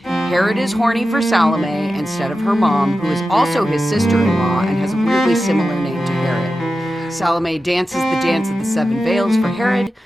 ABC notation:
X:1
M:3/4
L:1/16
Q:1/4=91
K:F
V:1 name="Cello" clef=bass
[F,C]2 G,2 A,2 B,2 A, F, G,2 | F,2 A,2 G,2 F,2 E,2 D,2 | [G,,B,]2 F,2 G,2 A, C B, G, F,2 | [C,F,]4 E,4 z4 |
C2 G,2 A,2 B,2 A, F, G,2 |]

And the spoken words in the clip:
Herod is horny for Salome instead of her mom, who is also his sister in law and has a weirdly similar name to Herod. Salome dances the dance of the seven veils for Herod,